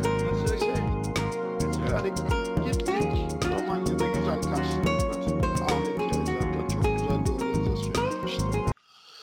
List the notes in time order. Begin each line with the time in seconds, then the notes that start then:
Already playing: G#1 C4 D#4 F#4 A#4 C6
0.00 F#3 A#3 C4 F5, shaker
0.05 D#4 A#4
0.19 shaker
0.31 G#1
0.46 kick, shaker
0.60 G#4, shaker
0.75 G#1, shaker
0.87 kick
1.04 shaker
1.16 G#1 A#4, snare, shaker
1.32 shaker
1.42 F#3 A#3 C4 F#4
1.60 D#2, shaker
1.73 shaker
1.86 G#1 F#3 A#3 C4 D#4, kick, shaker
2.16 D#2, shaker
2.26 F#3 A#3 C#4 F5 C#6, kick, shaker
2.31 F4 A#4
2.45 shaker
2.57 D#2 D#4, high conga
2.72 F4, kick, shaker
2.86 C#4 G#4, shaker
3.00 D#2 D#4, high conga, shaker
3.13 F4, kick
3.29 shaker
3.42 D#2 C#4 F#4, kick, snare, shaker
3.58 D#4, shaker
3.69 F#3 A#3 C#4 F4 G#4, high conga
3.86 D#2 C#4, shaker
3.99 A#4, shaker
4.12 D#2 F#3 A#3 C#4 F4, high conga, low conga, shaker
4.43 D#2, shaker
4.52 F#3 A#3 C#4, shaker
4.57 F4 F#4
4.71 shaker
4.83 D#2 D#4 C#5, high conga
4.99 F4, kick, shaker
5.11 C#4, shaker
5.27 D#2 D#4, high conga, shaker
5.40 F4 C5, kick
5.55 low conga, shaker
5.68 D#2 C#4 A#4, snare, shaker
5.84 D#4, shaker
5.95 F#3 A#3 C#4 F4 G#4, high conga
5.99 G#4
6.12 D#2 C#4, shaker
6.26 F#4, shaker
6.39 D#2 F#3 A#3 C#4 F4, kick, high conga, shaker
6.69 G#1, shaker
6.78 F#3 A#3 C4 A#4 C6, kick
6.82 C4 D#4 G#4, shaker
6.98 shaker
7.09 G#1 D#4, high conga
7.25 F#4, kick, shaker
7.38 C4 A#4, shaker
7.54 G#1 D#4, high conga, shaker
7.67 F#4, kick
7.83 shaker
7.95 G#1 C4 C5, kick, snare, shaker
8.10 D#4, shaker
8.21 F#3 A#3 C4 F#4, high conga
8.38 G#1 C4, shaker
8.52 G#4, shaker
8.65 G#1 F#3 A#3 C4 D#4, high conga, low conga, shaker